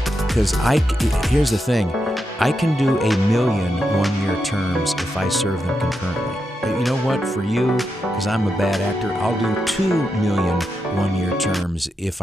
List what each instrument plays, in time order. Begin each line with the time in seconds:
Already playing: ambient pad F#4 B4 E5 A5, violin section B4 A5 F#6
0.06 fm bass G1, synth stab G3 F#4 G4 A4 B4, clap, closed hi-hat, open hi-hat, shaker
0.13 closed hi-hat
0.19 fm bass G1, synth stab G3 F#4 G4 A4 B4, closed hi-hat, shaker
0.30 kick, snare, clap, closed hi-hat, shaker
0.42 closed hi-hat
0.53 fm bass G1, synth stab E3 F#4 G4 A4 B4, closed hi-hat, open hi-hat, shaker
0.66 closed hi-hat, high woodblock, shaker
0.77 violin section D5 G#5, kick, snare, closed hi-hat, shaker
0.89 high woodblock
1.00 kick, snare, closed hi-hat, open hi-hat, shaker
1.12 fm bass E1, synth stab E3 E4 F#4 G#4 D5, closed hi-hat, shaker
1.24 fm bass E1, synth stab F#4 F#5, kick, snare, clap, closed hi-hat, shaker
1.47 closed hi-hat, open hi-hat, shaker
1.59 closed hi-hat, shaker
1.70 ambient pad A2, violin section B4 E5 F#5 A5 C#6, closed hi-hat
1.83 snare
1.92 synth stab A3 F#4 G4 A4 B4 C#5, ambient pad C#4, closed hi-hat
2.06 synth stab A3 F#4 G4 A4 B4 C#5
2.17 clap
2.41 synth stab A3 F#4 G4 A4 B4 C#5, closed hi-hat
2.64 closed hi-hat
2.88 synth stab A3 F#4 G4 A4 B4 C#5, soft synth lead C#5, closed hi-hat
3.00 soft synth lead B4
3.11 clap
3.35 ambient pad D3, synth stab D3 D4 E4 F#4 D5, violin section E5 C#6 D6, closed hi-hat
3.47 synth stab D3 D4 E4 F#4 C#5
3.58 closed hi-hat
3.81 synth stab D3 D4 E4 F#4 C#5, soft synth lead C#5, closed hi-hat
3.94 synth stab D3 D4 E4 F#4 C#5
4.05 clap, closed hi-hat
4.17 closed hi-hat
4.28 synth stab D3 D4 E4 F#4 C#5, closed hi-hat
4.52 closed hi-hat
4.75 synth stab D3 D4 E4 F#4 C#5, soft synth lead B4, closed hi-hat
4.88 closed hi-hat
4.99 clap, closed hi-hat
5.22 synth stab B2 D4 A4 B4 D5, ambient pad B3, violin section B4 D5 A5 C#6, soft synth lead B4, closed hi-hat
5.34 synth stab B2 D4 A4 B4 C#5, soft synth lead B4
5.43 ambient pad A4, closed hi-hat
5.58 snare
5.64 ambient pad E4
5.69 synth stab B2 D4 A4 B4 C#5, closed hi-hat
5.81 synth stab B2 D4 A4 B4 C#5
5.92 clap
6.15 synth stab B2 D4 A4 B4 C#5, ambient pad D5, closed hi-hat
6.39 closed hi-hat
6.63 synth stab B2 D4 A4 B4 C#5, soft synth lead C#5, snare, closed hi-hat
6.75 soft synth lead B4
6.86 clap
6.99 soft synth lead A4
7.10 synth stab G3 D4 A4 B4 D5, closed hi-hat
7.22 synth stab G3 D4 A4 B4 C#5, soft synth lead F#4
7.33 ambient pad G2, violin section A4 F#5 G5 B5, closed hi-hat
7.56 synth stab G3 F#4 G4 A4 B4, closed hi-hat
7.69 synth stab G3 F#4 G4 A4 B4, soft synth lead F#4
7.80 soft synth lead F#4, clap
7.92 closed hi-hat
8.03 synth stab G3 F#4 G4 A4 B4, closed hi-hat
8.27 closed hi-hat
8.50 closed hi-hat
8.63 synth stab G3 F#4 G4 A4 B4, closed hi-hat
8.74 synth stab F#4 G4 A4 E5, clap, closed hi-hat
8.86 soft synth lead F#4
8.97 closed hi-hat
9.09 soft synth lead F#4
9.21 soft synth lead F#4, violin section C#5, closed hi-hat
9.33 snare
9.44 synth stab A3 F#4 G4 A4 B4 C#5, closed hi-hat
9.56 synth stab A3 F#4 G4 A4 B4 C#5
9.67 ambient pad C#4, clap
9.91 synth stab A3 F#4 G4 A4 B4 C#5, closed hi-hat
10.14 closed hi-hat
10.38 synth stab A3 F#4 G4 A4 B4 C#5, soft synth lead C#5, closed hi-hat
10.50 soft synth lead B4
10.61 clap, closed hi-hat
10.85 ambient pad D3, synth stab D3 D4 E4 F#4 D5, violin section E5 C#6 D6, closed hi-hat
10.97 synth stab D3 D4 E4 F#4 C#5
11.08 closed hi-hat
11.31 synth stab D3 D4 E4 F#4 C#5, soft synth lead C#5, closed hi-hat
11.44 synth stab D3 D4 E4 F#4 C#5
11.55 clap